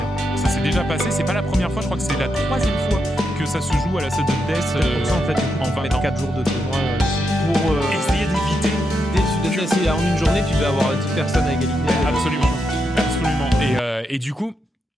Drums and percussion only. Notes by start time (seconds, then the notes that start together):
0.18 closed hi-hat
0.45 kick, closed hi-hat
0.72 kick, closed hi-hat
0.99 cross-stick, closed hi-hat
1.27 closed hi-hat
1.54 kick, closed hi-hat
1.81 closed hi-hat
2.09 cross-stick, closed hi-hat
2.36 closed hi-hat
2.63 kick, closed hi-hat
2.91 kick, closed hi-hat
3.05 closed hi-hat
3.18 snare, closed hi-hat
3.46 closed hi-hat
3.73 kick, closed hi-hat
4.00 closed hi-hat
4.14 closed hi-hat
4.27 snare, closed hi-hat
4.55 closed hi-hat
4.82 kick, closed hi-hat
5.09 kick, snare, closed hi-hat
5.37 snare, closed hi-hat
5.64 closed hi-hat
5.91 kick, closed hi-hat
6.19 closed hi-hat
6.45 snare, closed hi-hat
6.73 closed hi-hat
7.00 kick, crash
7.27 open hi-hat
7.54 snare, open hi-hat
7.68 kick
7.82 open hi-hat
8.09 kick, open hi-hat
8.36 open hi-hat
8.51 snare
8.63 snare, open hi-hat
8.90 open hi-hat
9.17 kick, open hi-hat
9.44 open hi-hat
9.71 snare, open hi-hat
9.85 kick
9.98 open hi-hat
10.25 kick, open hi-hat
10.52 kick, open hi-hat
10.80 snare, open hi-hat
11.07 open hi-hat
11.34 kick, open hi-hat
11.61 open hi-hat
11.89 snare, open hi-hat
12.02 kick
12.16 open hi-hat
12.43 kick, open hi-hat
12.70 open hi-hat
12.97 snare, open hi-hat
13.24 open hi-hat
13.52 kick, open hi-hat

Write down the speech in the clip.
Hein. Ça s'est déjà passé. C'est pas la première fois. Je crois que c'est la troisième fois que ça se joue à la Sudden Death. Peut-être pour euh, ça en fait du coup en qu'ils te 20 mettent ans. 4 jours de tournoi, euh, c'est pour euh, Essayer d'éviter des Sudden que- Death. Si en une journée tu devais avoir 10 personnes à égalité. Ben, euh, absolument. chiant. Absolument. Et, euh, et du coup,